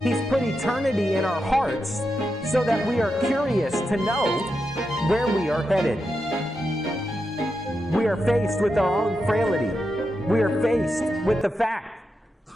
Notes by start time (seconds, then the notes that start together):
Already playing: G#2 C4 D#4 G#4 D#5
0.11 D#3 C4 D#4 G#4
0.38 D#2 F5
0.63 D#3 C4 D#4 G#4
0.71 G2
0.76 C#4
0.80 D#4
0.85 A#4
0.90 G2 D#5
1.15 D#3 C#4 D#4 A#4
1.41 G2 A#4
1.66 D#3 C#4 D#4 A#4 C5
1.75 G#2
1.79 C4
1.84 D#4
1.88 G#4
1.93 G#2 C#5
2.18 G#3 C4 D#4 G#4
2.44 D#2 D#5
2.68 G#3 C4 D#4 G#4
2.78 F2
2.82 C4
2.86 F4
2.91 F2 G#4 C#5
3.21 G#3 C4 F4 G#4
3.45 C2 C5
3.72 G#3 C4 F4 G#4
3.80 C#3
3.84 A#3
3.89 F4
3.93 A#4
3.98 C#2 C6
4.24 F3 A#3 F4 A#4
4.37 A#5
4.49 C#2 G#5
4.76 F3 A#3 F4 A#4
4.83 D3
4.87 A#3 C6
4.92 F4
4.96 G#4
5.00 D2 A#5
5.27 G#3 A#3 F4 A#4
5.39 G#5
5.52 D2 D5
5.78 G#3 A#3 F4 A#4 D#5
5.85 D#3
5.90 C4
5.95 D#4
5.99 G#4 F5
6.04 D#2
6.31 G#3 C4 D#4 G#4
6.39 D#3
6.44 C#4
6.48 D#4
6.53 F4 G5
6.58 D#2
6.84 F3 C#4 D#4 A#4
6.93 G#2 C4
7.02 D#4
7.07 G#4 G#5
7.12 G#2
7.38 D#3 C4 D#4 G#4
7.65 F2 C5
7.92 G2 D#3 C4 D#4 G#4 C#5
8.01 G#2
8.06 C4
8.10 D#4
8.15 G#4
8.19 G#1 D#5
8.44 D#4 G#4 C5
8.70 D#2 G#4 F5
8.96 D#4 G#4 C5
9.04 G2
9.09 C#4
9.13 D#4
9.18 A#4 D#5
9.23 G1 A#4
9.47 C#4 D#4 A#4
9.72 G1 G4 A#4
9.98 C#4 D#4 A#4 C5
10.07 G#2
10.12 C4
10.16 D#4
10.21 G#4 C#5
10.25 G#1 D#4
10.50 C4 D#4 G#4
10.76 D#2 D#5
11.01 C4 D#4 G#4
11.09 F2
11.14 C4
11.19 F4
11.23 G#4 C#5
11.28 F1 F4